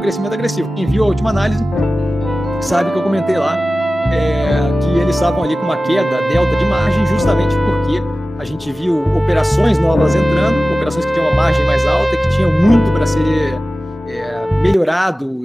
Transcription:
Already playing: clean electric guitar D3 G3 C4 F4, grand piano G3 C4 F4 A4 E5, flugelhorn A4
0.16 clean electric guitar F4
0.39 clean electric guitar D3
0.62 clean electric guitar G3
0.85 fingered electric bass C2, clean electric guitar C4
1.08 clean electric guitar F4
1.30 fingered electric bass F#1, clean electric guitar C4
1.54 clean electric guitar F4
1.72 grand piano F3 C4
1.76 fingered electric bass G1, clean electric guitar G2, grand piano D4 E4
1.82 grand piano A4
1.99 clean electric guitar F3
2.21 clean electric guitar C4, flugelhorn B4
2.44 clean electric guitar E4, flugelhorn C5
2.66 clean electric guitar C4, flugelhorn D5, muted fingered electric bass stroke
2.89 clean electric guitar E4
3.12 clean electric guitar G2, flugelhorn E5
3.35 clean electric guitar F3
3.58 clean electric guitar C4
3.80 clean electric guitar E4
4.03 fingered electric bass B1, clean electric guitar C4
4.26 clean electric guitar E4
4.44 grand piano G3, flugelhorn C#5
4.48 fingered electric bass C2, clean electric guitar C3, grand piano A3 D4, flugelhorn D5
4.53 grand piano E4 A4
4.72 clean electric guitar B3
4.94 clean electric guitar E4
5.17 clean electric guitar A4
5.39 clean electric guitar E4, flugelhorn C5, muted fingered electric bass stroke
5.62 clean electric guitar A4
5.84 clean electric guitar C3
6.07 clean electric guitar B3
6.30 fingered electric bass B1, clean electric guitar E4
6.53 clean electric guitar A4
6.76 fingered electric bass F#1, clean electric guitar E4
6.98 clean electric guitar A4
7.18 grand piano F3 C4
7.23 fingered electric bass G1, grand piano D4 E4, flugelhorn B4
7.28 grand piano A4
8.60 flugelhorn A4
9.06 fingered electric bass G1
9.51 fingered electric bass C#2
9.90 grand piano F3 C4
9.95 fingered electric bass D2, grand piano F#3 D4 E4, flugelhorn C5
10.01 grand piano A4
10.89 flugelhorn C5
11.33 fingered electric bass C2
12.24 fingered electric bass F#1
12.63 grand piano F3 C4
12.68 fingered electric bass G1, grand piano D4 E4, flugelhorn B4
12.74 grand piano A4
14.05 flugelhorn A4
14.51 fingered electric bass G1

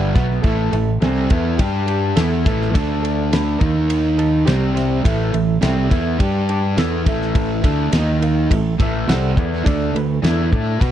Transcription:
Already playing: fingered electric bass G1, overdriven electric guitar G2 D3 G3
0.14 fingered electric bass B1, overdriven electric guitar B2 F#3 B3, reed electric piano B4 E5 F#5, kick, snare, ride
0.31 snare
0.42 fingered electric bass A1, overdriven electric guitar A2 E3 A3, reed electric piano A4 E5 A5, kick, ride
0.72 fingered electric bass A1, overdriven electric guitar A2 E3, reed electric piano A4 E5 A5, ride
1.01 fingered electric bass C2, overdriven electric guitar C3 G3 C4, reed electric piano A4 E5 G#5, snare, ride
1.30 fingered electric bass E2, overdriven electric guitar E3 B3 E4, reed electric piano A4 E5 A5, kick, ride
1.58 fingered electric bass G2, overdriven electric guitar G3 D4 G4, reed electric piano G4 D5 G5, kick, ride
1.87 reed electric piano G4 D5 G5, ride
2.16 fingered electric bass E2, overdriven electric guitar E3 B3 E4, reed electric piano A4 E5 A5, snare, ride
2.45 fingered electric bass A1, overdriven electric guitar A2 E3 A3, reed electric piano A4 E5 A5, kick, snare, ride
2.62 snare
2.74 fingered electric bass D2, overdriven electric guitar D3 A3 D4, reed electric piano A4 D5 A5, kick, ride
3.02 reed electric piano A4 D5 A5, ride
3.31 reed electric piano A4 D5 B5, snare, ride
3.59 fingered electric bass D#2, overdriven electric guitar D#3 A#3 D#4, reed electric piano A#4 D#5 A#5, kick, ride
3.90 ride
4.18 reed electric piano A#4 D#5 A5, ride
4.45 fingered electric bass C2, overdriven electric guitar C3 G3 C4, reed electric piano G4 C5 G5, snare, ride
4.74 reed electric piano G4 C5 E5, snare, ride
5.04 fingered electric bass A1, overdriven electric guitar A2 E3 A3, reed electric piano E4 A4 E5, kick, ride
5.32 fingered electric bass A1, overdriven electric guitar A2 E3, reed electric piano E4 A4 E5, ride
5.61 fingered electric bass C2, overdriven electric guitar C3 G3 C4, reed electric piano E4 A4 E5, snare, ride
5.90 fingered electric bass E2, overdriven electric guitar E3 B3 E4, reed electric piano E4 A4 E5, kick, ride
6.19 fingered electric bass G2, overdriven electric guitar G3 D4 G4, reed electric piano D4 G4 D5, kick, ride
6.49 reed electric piano D4 G4 D5, ride
6.76 fingered electric bass E2, overdriven electric guitar E3 B3 E4, reed electric piano E4 A4 E5, snare, ride
7.05 fingered electric bass A1, overdriven electric guitar A2 E3 A3, reed electric piano E4 A4 E5, kick, ride
7.22 snare
7.35 reed electric piano E4 A4 E5, kick, ride
7.62 fingered electric bass D2, overdriven electric guitar D3 A3 D4, reed electric piano E4 A4 E5, kick, ride
7.91 fingered electric bass D#2, overdriven electric guitar D#3 A#3 D#4, reed electric piano D#4 A#4 D#5, snare, ride
8.21 reed electric piano D#4 A#4 F5, ride
8.50 fingered electric bass A1, overdriven electric guitar A2 E3, reed electric piano E4 A4 E5, kick, ride
8.78 fingered electric bass A1, overdriven electric guitar A2 E3 A3, reed electric piano E4 A4, kick, ride
8.83 reed electric piano E5
9.08 fingered electric bass C2, overdriven electric guitar C3 G3 C4, reed electric piano E4 A4 F#5, snare, ride
9.36 fingered electric bass E2, overdriven electric guitar E3 B3 E4, reed electric piano E4 A4 D5, kick, snare, ride
9.53 snare
9.65 fingered electric bass D2, overdriven electric guitar D3 A3 D4, reed electric piano D4 A4 D5, kick, ride
9.94 fingered electric bass D2, overdriven electric guitar D3 A3, reed electric piano D4 A4 B4, ride
10.22 fingered electric bass E2, overdriven electric guitar E3 B3 E4, reed electric piano D4 A4 D5, snare, ride
10.51 fingered electric bass A2, overdriven electric guitar A3 E4 A4, reed electric piano D4 A4 D5, kick, ride
10.78 fingered electric bass B2, reed electric piano B3 F#4 B4, overdriven electric guitar B3 F#4 B4, kick, ride

